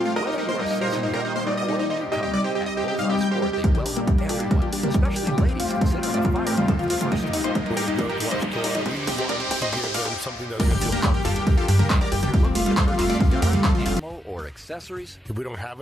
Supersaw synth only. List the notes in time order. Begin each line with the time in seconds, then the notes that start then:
0.05 F4
0.16 D#5
0.27 D#4
0.38 D#4
0.49 C5
0.60 D#4
0.70 D#4
0.81 A#4
0.92 D#4
1.03 D#4
1.14 A#4
1.25 D#4
1.36 C5
1.47 D#4
1.57 D#5
1.68 D#4
1.79 D#4
1.90 D#4
2.12 G4
2.23 G4
2.33 D5
2.44 G4
2.55 G4
2.66 D#5
2.77 G4
2.88 G4
2.99 F5
3.10 G4
3.21 G5
3.31 G4
3.42 G4
3.53 G4
3.64 A#4 D5
3.75 G4
3.86 G4
3.97 G4 A#4
4.07 G4
4.18 G4
4.29 F4 A4
4.40 G4
4.51 G4
4.62 F4 A4
4.73 G4
4.84 G4 A#4
4.95 G4
5.05 A#4 D5
5.16 G4
5.27 G4
5.38 G4
5.60 F4
5.71 F4
5.81 A4 C5
5.92 F4
6.03 F4
6.14 F4 D5
6.25 F4
6.36 F4
6.46 G4 A#4
6.58 F4
6.68 F4 A4
6.79 F4
6.90 F4
7.01 F4
7.12 G4 D#5
7.23 D#4
7.33 D#4
7.44 D#4 C5
7.55 D#4
7.66 D#4
7.77 G4 A#4
7.88 D#4
7.99 D#4
8.09 G4 A#4
8.20 D#4
8.31 D#4 C5
8.42 D#4
8.53 G4 D#5
8.64 D#4
8.75 D#4
8.86 D#4
9.07 G4
9.18 G4
9.29 A#4 D5
9.40 G4
9.51 G4
9.62 C5 D#5
9.73 G4
9.84 G4
9.94 D5 F5
10.05 G4
10.60 A#4 D5
10.71 G4
10.81 G4
10.92 G4 A#4
11.03 G4
11.14 G4
11.25 F4 A4
11.36 G4
11.47 G4
11.57 F4 A4
11.68 G4
11.79 G4 A#4
11.90 G4
12.01 A#4 D5
12.12 G4
12.23 G4
12.34 G4
12.55 F4
12.66 F4
12.77 A4 C5
12.88 F4
12.99 F4
13.10 F4 D5
13.20 F4
13.31 F4
13.42 G4 A#4
13.53 F4
13.64 F4 A4
13.75 F4
13.86 F4